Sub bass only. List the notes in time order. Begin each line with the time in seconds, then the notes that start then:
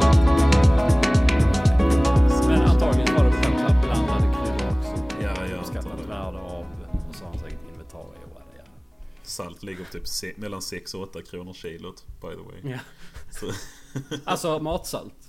0.01 C#2
0.38 C#2
0.78 G#1
1.14 C#2
1.65 C#2
2.05 B1
2.42 B1
2.81 F#1
3.18 B1
3.69 B1
4.08 B1
4.45 B1
4.85 F#1
5.21 B1
5.72 B1
6.12 C#2
6.48 C#2
6.88 G#1
7.25 C#2
7.75 C#2
8.15 C#2
8.52 C#2
8.91 G#1
9.28 C#2
9.79 B1
10.18 C#2